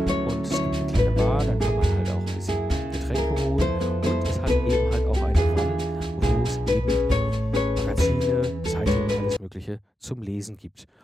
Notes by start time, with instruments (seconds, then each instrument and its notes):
Already playing: nylon-string guitar F#3 C#4 E4
0.06 upright bass D2, nylon-string guitar D3 C#5, kick, snare
0.28 snare
0.50 nylon-string guitar F#3 C#4 E4 C#5, cross-stick, snare
0.72 kick, snare
0.93 upright bass A1, nylon-string guitar A2, kick, cross-stick, snare
0.99 nylon-string guitar B4
1.16 nylon-string guitar F#3 C#4 E4, snare
1.20 nylon-string guitar A4
1.39 snare
1.60 nylon-string guitar A#3 E4 G#4, kick, snare
1.64 nylon-string guitar G#4
1.81 upright bass F#2, nylon-string guitar F#3, kick, cross-stick, snare
2.05 snare
2.26 snare
2.48 nylon-string guitar A#3 E4 G#4, kick, snare
2.70 upright bass C#2, nylon-string guitar C#3, kick, cross-stick, snare
2.92 snare
3.13 nylon-string guitar A#3 E4 G#4, snare
3.18 nylon-string guitar A#4
3.36 kick, cross-stick, snare
3.58 upright bass F2, nylon-string guitar F3 B3 E4 A4 C5, kick, snare
3.80 nylon-string guitar B3 E4 A4, snare
4.03 nylon-string guitar B3 E4 A4 C5, cross-stick, snare
4.24 kick, snare
4.46 upright bass C2, nylon-string guitar C3 B3 E4 A4 B4, kick, cross-stick, snare
4.69 nylon-string guitar A4, snare
4.91 snare
5.13 nylon-string guitar G4, kick, snare
5.34 upright bass E2, nylon-string guitar E3 D4 F4 G#4, kick, cross-stick, snare
5.56 nylon-string guitar D4 F4 G#4, snare
5.78 snare
6.00 kick, snare
6.21 upright bass B1, nylon-string guitar B2 D4 F4 G#4, kick, cross-stick, snare
6.44 snare
6.66 nylon-string guitar B4, snare
6.87 nylon-string guitar C#4 G#4 B4, kick, cross-stick, snare
7.09 upright bass A1, nylon-string guitar A3 C#5, kick, snare
7.32 snare
7.53 nylon-string guitar C#4 G#4 B4 C#5, cross-stick, snare
7.76 kick, snare
7.97 upright bass E2, nylon-string guitar E3 C#4 G#4 B4, kick, cross-stick, snare
8.20 snare
8.42 snare
8.64 nylon-string guitar A4, kick, snare
8.86 upright bass G#1, nylon-string guitar G#3 D4 F#4 B4 C#5, kick, cross-stick, snare
9.08 nylon-string guitar B4, snare
9.30 snare